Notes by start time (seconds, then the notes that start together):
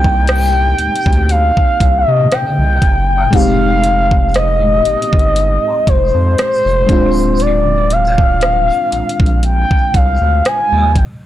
Already playing: C2 A#3 C4 D#4 G4 G5
0.04 kick
0.27 cross-stick, closed hi-hat
0.78 D2, closed hi-hat
0.96 closed hi-hat
1.06 D2, kick
1.13 closed hi-hat
1.29 F5, closed hi-hat
1.57 kick
1.80 C2, kick, closed hi-hat
1.99 D#5
2.08 C3
2.32 G5, cross-stick, closed hi-hat
2.58 C2
2.82 F#1, kick, closed hi-hat
3.30 F1 G#3 C4 D#4 F5, kick, closed hi-hat
3.36 G4
3.84 closed hi-hat
4.11 kick
4.34 D#5, cross-stick, closed hi-hat
4.85 G1, closed hi-hat
5.02 closed hi-hat
5.13 G1, kick
5.19 closed hi-hat
5.36 closed hi-hat
5.87 F1 C5, kick, closed hi-hat
6.14 F2
6.38 cross-stick, closed hi-hat
6.65 F1
6.86 D1 G#3 C4 D4, kick, closed hi-hat
6.92 F4
7.40 D5, closed hi-hat
7.90 F5, closed hi-hat
8.18 kick
8.41 cross-stick, closed hi-hat
8.92 A#1, closed hi-hat
9.09 closed hi-hat
9.20 A#1, kick
9.26 closed hi-hat
9.43 G5, closed hi-hat
9.71 kick
9.94 C2 F5, kick, closed hi-hat
10.21 D2
10.45 G#5, cross-stick, closed hi-hat
10.72 D#2
10.95 G#1 G5, kick, closed hi-hat